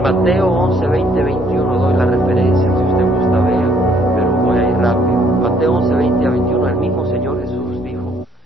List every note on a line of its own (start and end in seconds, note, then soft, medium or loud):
0.00 7.33 B1 medium
0.00 7.34 F#2 medium
0.00 8.26 B3 medium
0.00 8.26 F#4 medium
0.00 8.26 A4 medium
0.00 8.26 D5 medium
0.08 7.37 F#3 medium
0.08 7.37 F#4 medium
7.34 8.26 B1 medium
7.34 8.26 F#2 medium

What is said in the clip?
Mateo 11, 20, 21 doy la referencia, si usted gusta vea, pero voy a ir rápido. Mateo 11, 20 a 21, el mismo Señor Jesús dijo